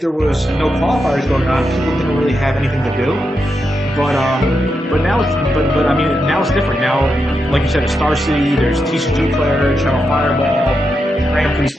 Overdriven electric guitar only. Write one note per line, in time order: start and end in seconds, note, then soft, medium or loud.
0.21 0.74 B1 medium
0.48 0.99 F#2 medium
0.75 2.06 B1 medium
1.00 2.32 F#2 medium
1.27 1.78 E3 medium
1.54 2.05 B2 medium
1.80 2.32 E3 medium
2.06 2.32 B2 medium
2.32 3.63 G2 medium
2.58 3.89 D3 medium
2.84 4.15 G3 medium
3.10 4.41 B3 medium
3.36 3.87 G4 medium
3.62 4.14 D4 medium
3.88 4.41 G4 medium
4.15 4.41 D4 medium
4.40 4.91 B1 medium
4.40 4.68 F#2 medium
4.40 4.67 B2 medium
4.40 4.65 E3 medium
4.66 4.93 F#2 medium
4.66 4.94 B2 medium
4.66 4.95 E3 medium
4.93 5.20 B1 medium
4.93 5.19 F#2 medium
4.93 5.18 B2 medium
4.93 5.17 E3 medium
5.18 5.43 B1 medium
5.18 5.45 F#2 medium
5.18 5.46 B2 medium
5.18 5.47 E3 medium
5.45 5.73 B1 medium
5.45 5.72 F#2 medium
5.45 5.70 B2 medium
5.45 5.70 E3 medium
5.71 5.96 B1 medium
5.71 5.97 F#2 medium
5.71 5.98 B2 medium
5.71 5.99 E3 medium
5.97 6.48 B1 medium
5.97 6.26 F#2 medium
5.97 6.24 B2 medium
5.97 6.23 E3 medium
6.24 6.50 F#2 soft
6.24 6.49 B2 medium
6.24 6.48 E3 medium
6.50 7.02 G2 medium
6.50 7.02 D3 medium
6.50 6.79 G3 medium
6.50 6.79 B3 medium
6.50 6.77 D4 medium
6.50 6.75 G4 medium
6.76 7.01 G3 medium
6.76 7.03 B3 medium
6.76 7.03 D4 medium
6.76 7.04 G4 medium
7.02 7.29 G3 medium
7.02 7.29 B3 medium
7.02 7.27 D4 medium
7.02 7.26 G4 medium
7.28 7.82 G2 medium
7.28 7.81 D3 medium
7.28 7.53 G3 medium
7.28 7.55 B3 medium
7.28 7.55 D4 medium
7.28 7.57 G4 medium
7.54 7.82 G3 medium
7.54 7.82 B3 medium
7.54 7.81 D4 medium
7.54 7.80 G4 medium
7.81 8.34 G2 medium
7.81 8.34 D3 medium
7.81 8.05 G3 medium
7.81 8.08 B3 medium
7.81 8.08 D4 medium
7.81 8.09 G4 medium
8.06 8.34 G3 medium
8.06 8.34 B3 medium
8.06 8.32 D4 medium
8.06 8.31 G4 medium
8.32 8.58 G3 medium
8.32 8.61 B3 medium
8.32 8.57 D4 medium
8.32 8.57 G4 medium
8.58 9.09 B1 medium
8.58 8.88 F#2 medium
8.58 8.86 B2 medium
8.58 8.84 E3 medium
8.85 9.10 F#2 soft
8.85 9.12 B2 medium
8.85 9.12 E3 medium
9.10 9.39 B1 medium
9.10 9.38 F#2 medium
9.10 9.37 B2 medium
9.10 9.35 E3 medium
9.36 9.60 B1 medium
9.36 9.62 F#2 medium
9.36 9.63 B2 medium
9.36 9.64 E3 medium
9.62 9.90 B1 medium
9.62 9.88 F#2 medium
9.62 9.88 B2 medium
9.62 9.86 E3 medium
9.87 10.12 B1 medium
9.87 10.14 F#2 medium
9.87 10.15 B2 medium
9.87 10.16 E3 medium
10.14 10.64 B1 medium
10.14 10.42 F#2 medium
10.14 10.40 B2 medium
10.14 10.39 E3 medium
10.40 10.66 F#2 medium
10.40 10.65 B2 medium
10.40 10.64 E3 medium
10.65 11.18 G2 medium
10.65 11.18 D3 medium
10.65 10.94 G3 medium
10.65 10.94 B3 medium
10.65 10.92 D4 medium
10.65 10.91 G4 medium
10.92 11.17 G3 soft
10.92 11.19 B3 medium
10.92 11.19 D4 medium
10.92 11.20 G4 medium
11.18 11.45 G3 medium
11.18 11.45 B3 medium
11.18 11.44 D4 medium
11.18 11.43 G4 medium
11.44 11.69 G2 medium
11.44 11.69 D3 medium
11.44 11.69 G3 medium
11.44 11.69 B3 medium
11.44 11.69 D4 medium
11.44 11.69 G4 medium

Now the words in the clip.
there was no qualifiers going on, people didn't really have anything to do. But um, but now, it's, but but I mean, now it's different. Now, like you said, a Star City, there's TCG player, Channel Fireball, there's Grand Prix